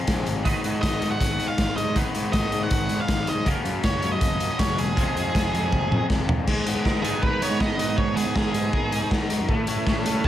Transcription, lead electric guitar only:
0.82 1.11 D#5 medium
1.11 1.46 F#5 medium
1.48 1.75 F5 loud
1.76 1.94 D#5 medium
2.33 2.62 D#5 medium
2.63 3.00 F#5 loud
3.01 3.26 F5 loud
3.29 3.46 D#5 medium
3.85 4.10 C#5 loud
4.12 4.60 D#5 loud
4.59 4.78 C#5 loud
4.78 6.05 G#4 medium
7.03 7.21 G#4 medium
7.22 7.42 B4 medium
7.42 7.61 C#5 medium
7.61 7.97 D#5 medium
7.98 8.16 C#5 medium
8.16 8.34 G#4 medium
8.37 9.09 G#4 medium

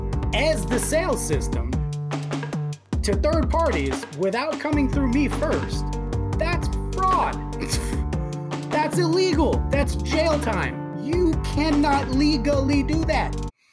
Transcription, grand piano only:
0.00 0.33 G2 loud
0.00 0.13 D3 medium
0.00 0.53 A#3 medium
0.13 0.91 D3 medium
0.33 0.71 G2 medium
0.53 1.11 A#3 medium
0.73 1.53 G2 medium
0.93 1.53 D3 medium
1.13 1.31 A#3 medium
1.33 1.53 A#3 medium
4.73 5.11 G2 loud
4.93 5.71 D3 medium
5.13 5.51 G2 medium
5.33 5.92 A#3 medium
5.53 6.31 G2 medium
5.73 6.51 D3 medium
5.93 6.11 A#3 medium
6.12 6.91 A#3 medium
6.33 6.71 G2 medium
6.53 7.31 D3 medium
6.72 7.11 G2 medium
6.93 7.51 A#3 medium
7.13 7.93 G2 medium
7.33 7.91 D3 medium
7.52 7.71 A#3 medium
7.73 7.93 A#3 medium
7.93 8.31 D3 loud
8.13 8.91 F3 medium
8.33 8.71 D3 medium
8.53 9.11 D4 medium
8.73 9.51 D3 medium
8.93 9.71 F3 medium
9.13 9.31 D4 medium
9.33 10.11 D4 medium
9.53 9.91 D3 medium
9.73 10.51 F3 medium
9.93 10.31 D3 medium
10.13 10.71 D4 medium
10.33 11.13 D3 medium
10.53 11.13 F3 medium
10.73 10.91 D4 medium
10.93 11.13 D4 medium
11.13 11.51 G2 loud
11.33 12.11 D3 medium
11.53 11.91 G2 medium
11.73 12.32 A#3 medium
11.93 12.71 G2 medium
12.13 12.91 D3 medium
12.33 12.51 A#3 medium
12.52 13.31 A#3 medium
12.73 13.11 G2 loud
12.93 13.51 D3 medium
13.13 13.51 G2 medium
13.33 13.51 A#3 medium

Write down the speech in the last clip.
as the sales system to third parties without coming through me first. That's fraud. That's illegal. That's jail time. You cannot legally do that.